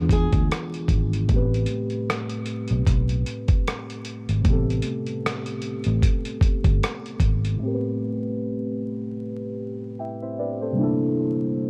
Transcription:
Already playing: fingered electric bass E2, synth keys E3 B3 D4 F4 G#4
0.09 nylon-string guitar G#4, kick, closed hi-hat
0.33 fingered electric bass D2, kick, closed hi-hat
0.51 cross-stick, closed hi-hat
0.74 closed hi-hat
0.88 fingered electric bass G#1, kick, closed hi-hat
1.13 closed hi-hat
1.25 synth keys A2 A3, kick, closed hi-hat
1.30 fingered electric bass A1, synth keys B3
1.34 synth keys C4 G4 B4
1.54 closed hi-hat
1.66 closed hi-hat
1.90 closed hi-hat
2.10 cross-stick, closed hi-hat
2.29 closed hi-hat
2.46 closed hi-hat
2.68 fingered electric bass B1, closed hi-hat
2.87 fingered electric bass B1, kick, closed hi-hat
3.09 closed hi-hat
3.26 closed hi-hat
3.48 kick, closed hi-hat
3.67 cross-stick, closed hi-hat
3.90 closed hi-hat
4.05 closed hi-hat
4.29 fingered electric bass G#1, closed hi-hat
4.41 synth keys C3 A3, closed hi-hat
4.45 fingered electric bass A1, synth keys B3, kick
4.50 synth keys C4 G4 A4
4.70 closed hi-hat
4.82 closed hi-hat
5.06 closed hi-hat
5.26 cross-stick, closed hi-hat
5.46 closed hi-hat
5.62 closed hi-hat
5.84 fingered electric bass A1, closed hi-hat
6.02 kick, closed hi-hat
6.25 closed hi-hat
6.41 kick, closed hi-hat
6.64 fingered electric bass G1, kick, closed hi-hat
6.83 cross-stick, closed hi-hat
7.06 closed hi-hat
7.20 fingered electric bass G#1, kick, closed hi-hat
7.45 closed hi-hat
7.56 synth keys A2 A3
7.62 synth keys C4 G4
7.67 synth keys A#4
7.74 synth keys B4
9.99 synth keys E5 G5
10.22 synth keys C5 E5
10.39 synth keys B4 D5
10.61 synth keys A4 C5
10.72 synth keys C3 G3
10.76 synth keys A#3 D4
10.81 synth keys E4 A4

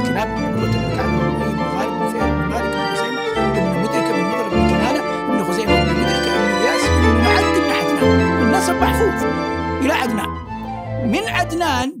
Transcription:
Already playing: double bass section A1, cello section A2, viola section E3 C4, french horn section B3, violin section C4 B5, clarinet B4, oboe B4, flute section B5
0.06 timpani A2
0.14 double bass section A1, timpani A2, cello section A2, viola section A3, french horn section A3, violin section E4 A5, clarinet A4, oboe A4, flute section A5
0.22 timpani A2
0.30 timpani A2
0.37 timpani A2, viola section E3 C4, violin section C4 D5 D6, cello section D4
0.46 timpani A2
0.54 timpani A2, cello section A2 F4, viola section A3, violin section E4 F5 F6
0.59 double bass section A1, timpani A2
0.71 timpani A2
0.78 timpani A2, viola section E3 C4, violin section C4
0.86 timpani A2, cello section E4
0.90 violin section E5 E6
0.99 double bass section D2, bassoon F3, french horn section F3 D4, viola section A3 F4, cello section D4, clarinet A4, trumpet A4, violin section D5 D6, oboe D5, flute section A5
1.19 bassoon F3, cello section C4, clarinet A4, violin section C5 C6, oboe D5, flute section A5
1.30 cello section A#3, violin section A#4 A#5
1.39 bassoon F3, french horn section F3 D4, cello section A3, clarinet A4, trumpet A4, violin section A4 A5, oboe D5, flute section A5
1.59 bassoon F3, cello section C4, clarinet A4, violin section C5 C6, oboe D5, flute section A5
1.79 bassoon F3, cello section A#3, clarinet A4, violin section A#4 A#5, oboe D5, flute section A5
1.99 bassoon F3, cello section A3, clarinet A4, violin section A4 A5, oboe D5, flute section A5
2.18 double bass section D2, bassoon G3, french horn section G3 D4, viola section A#3 G4, cello section D4, clarinet A#4, trumpet A#4, violin section D5 D6, oboe D5, flute section G5
2.38 bassoon G3, clarinet A#4, oboe D5, flute section G5
2.48 cello section C4, violin section C5 C6
2.58 bassoon G3, french horn section G3 D4, cello section A#3, clarinet A#4, violin section A#4 A#5, trumpet A#4, oboe D5, flute section G5
2.76 bassoon G3, cello section G4, clarinet A#4, oboe D5, flute section G5, violin section G5 G6
2.96 bassoon G3, french horn section G3 D4, trumpet A#4, cello section A#4, clarinet A#4, oboe D5, flute section G5, violin section A#5 A#6
3.17 bassoon G3, clarinet A#4, oboe D5, flute section G5
3.25 cello section A4, violin section A5 A6
3.35 double bass section C#2, bassoon E3, french horn section E3 E4, viola section A3 A4, cello section G4, trumpet A4, clarinet A4, oboe E5, violin section G5 G6, flute section A5
3.54 bassoon E3, cello section E4, clarinet A4, violin section E5 E6, oboe E5, flute section A5
3.65 cello section D4, violin section D5 D6
3.74 french horn section E3 E4, bassoon E3, cello section C#4, trumpet A4, clarinet A4, violin section C#5 C#6, oboe E5, flute section A5
3.93 bassoon E3, cello section E4, clarinet A4, oboe E5, violin section E5 E6, flute section A5
4.12 bassoon E3, cello section D4, clarinet A4, violin section D5 D6, oboe E5, flute section A5
4.31 bassoon E3, cello section C#4, clarinet A4, violin section C#5 C#6, oboe E5, flute section A5
4.50 double bass section D2, french horn section F3 D4, bassoon F3, viola section A3 A4, clarinet F4, cello section F4, trumpet A4, oboe D5, violin section F5 F6, flute section A5
4.70 bassoon F3, clarinet F4, oboe D5, flute section A5
4.80 cello section E4, violin section E5 E6
4.89 bassoon F3, french horn section F3 D4, cello section D4, clarinet F4, trumpet A4, violin section D5 D6, oboe D5, flute section A5
5.09 bassoon F3, clarinet F4, oboe D5, flute section A5
5.28 bassoon F3, clarinet F4, oboe D5, flute section A5
5.47 bassoon F3, clarinet F4, oboe D5, flute section A5
5.66 double bass section D2, french horn section F3 D4, bassoon F3, viola section D4 B4, cello section F4, clarinet F4, trumpet B4, oboe D5, violin section F5 F6, flute section B5
5.86 cello section E4, violin section E5 E6
5.96 cello section F4, violin section F5 F6
6.04 cello section G4, violin section G5 G6
6.34 cello section A4, violin section A5 A6
6.43 cello section B4, violin section B5 B6
6.73 cello section C5, violin section C6 C7
6.82 double bass section E2, bassoon E3, french horn section E3, viola section D4 G#4, trumpet G#4, clarinet G#4, cello section B4, violin section B5 B6
7.01 cello section A4, violin section A5 A6
7.21 cello section G#4, violin section G#5 G#6
7.41 cello section E4, violin section E5 E6
7.61 cello section D4, violin section D5 D6
7.99 double bass section F2, french horn section C3 C4, bassoon A3, cello section C4, viola section C4 A4, clarinet A4, trumpet A4, violin section C5 C6, oboe C5, flute section A5
8.19 cello section E4, violin section E5 E6
8.39 cello section D4, violin section D5 D6
8.69 cello section C4, violin section C5 C6
8.78 double bass section D2, bassoon F3, french horn section F3, cello section B3, viola section C4 A4, clarinet A4, violin section B4 B5, oboe C5, flute section A5
9.10 cello section A3, violin section A4 A5
9.20 double bass section E2, bassoon E3, french horn section E3, viola section C4 A4, cello section D4, clarinet A4, oboe C5, violin section D5 D6, flute section A5
9.62 bassoon E3, cello section C4, clarinet A4, oboe C5, violin section C5 C6, flute section A5
9.84 flute section A5, violin section A5
10.05 double bass section E2, bassoon E3, viola section B3 G#4, french horn section B3, clarinet G#4, trumpet G#4, oboe B4, flute section B5 C6, violin section C6
10.35 violin section B5, flute section B5
10.45 double bass section A1, cello section A2, violin section A3 A4 A5, flute section A5
10.65 violin section C4 C5 G5, flute section G5
10.75 violin section F5, flute section F5
10.84 double bass section A1, cello section A2, violin section A3 A4 E5, viola section C5, flute section E5
11.05 violin section C4 C5 G5, flute section G5
11.24 double bass section A1, cello section A2, violin section A3 A4 F5, viola section D5, flute section F5
11.44 violin section C4 C5 E5, flute section E5
11.63 double bass section F1, cello section F2, violin section A3 A4 A5, viola section C5, flute section A5

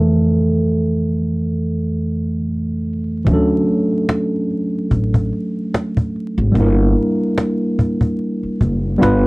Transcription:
Already playing: tine electric piano A4
0.00 tine electric piano F2 E3 A3
3.25 upright bass D2, tine electric piano E3 A3, cajon bass
3.29 tine electric piano F#3 C#4 D4
3.33 tine electric piano A4
3.68 cajon slap
3.93 cajon slap
4.09 cajon slap
4.51 cajon slap
4.75 cajon slap
4.91 upright bass A1, cajon bass
5.14 cajon bass
5.33 cajon slap
5.57 cajon slap
5.74 cajon slap
5.97 cajon bass
6.16 cajon slap
6.38 upright bass G#1
6.52 upright bass G1, tine electric piano G3 A#3, cajon bass
6.56 tine electric piano D4 E4
6.61 tine electric piano A#4
6.97 cajon slap
7.21 cajon slap
7.38 cajon slap
7.79 cajon bass
8.01 cajon bass
8.19 cajon slap
8.43 muted upright bass stroke
8.61 upright bass F#1, cajon bass, cajon slap
8.85 cajon slap
8.98 tine electric piano G3 B3 D4 F4
9.02 upright bass G1, tine electric piano B4, cajon slap

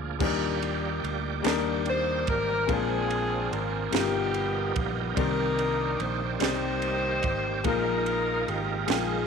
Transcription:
Already playing: fingered electric bass D2, grand piano A#2 G#3 A#3 D4 F4 A#4, tonewheel organ F3 A#3 D4 G#4
0.19 fingered electric bass D#2, grand piano A#2 G3 A#3 D4 D#4, tonewheel organ G3 A#3 F4 D5, kick, crash
0.23 tonewheel organ G4, grand piano A#4
0.63 ride bell
1.04 fingered electric bass D2, ride bell
1.43 fingered electric bass D#2, grand piano G3 A#3 D4 D#4 A#4, ride bell
1.47 snare
1.86 saxophone section C5, ride bell
2.27 fingered electric bass G#1, saxophone section A#4, kick, ride bell
2.66 fingered electric bass A#1, grand piano A#2 G#3 C4 D4 F4, tonewheel organ F3 A#3 C4 D4 G#4, kick, ride bell
2.70 saxophone section C4 D4 G#4, grand piano A#4
3.11 ride bell
3.52 fingered electric bass G#1, saxophone section A#4, ride bell
3.91 fingered electric bass G1, grand piano G2 B2 G3 D#4 F4 A#4, tonewheel organ F3 A#4, snare, ride bell
3.95 tonewheel organ G3 D#4 F#4, saxophone section A#3 B3 G4
4.01 tonewheel organ G4
4.34 ride bell
4.76 fingered electric bass A#1, kick, ride bell
5.15 fingered electric bass C2, grand piano C3 D#3 G3 C4 D5, tonewheel organ D#3 A#3 C4 G4 D5, saxophone section D4 A#4, kick, ride bell
5.19 saxophone section D#4, grand piano A#4
5.59 ride bell
6.00 fingered electric bass A#1, saxophone section C5, ride bell
6.39 fingered electric bass C2, grand piano G3 C4 D#4 G4 D5, saxophone section D#4 G4 C5, snare, ride bell
6.82 ride bell
7.23 fingered electric bass G#1, kick, ride bell
7.63 fingered electric bass A#1, grand piano A#2 G#3 A#3 D#4 F4 A#4, tonewheel organ F3 G#3 A#3 D#4 A#4, saxophone section D#4 F4 A#4, kick, ride bell
8.06 ride bell
8.48 fingered electric bass G#1, saxophone section G4, ride bell
8.86 fingered electric bass A#1, grand piano G#3 A#3 D#4 F4 G5, saxophone section G#4, snare, ride bell
8.91 saxophone section D#4 F4

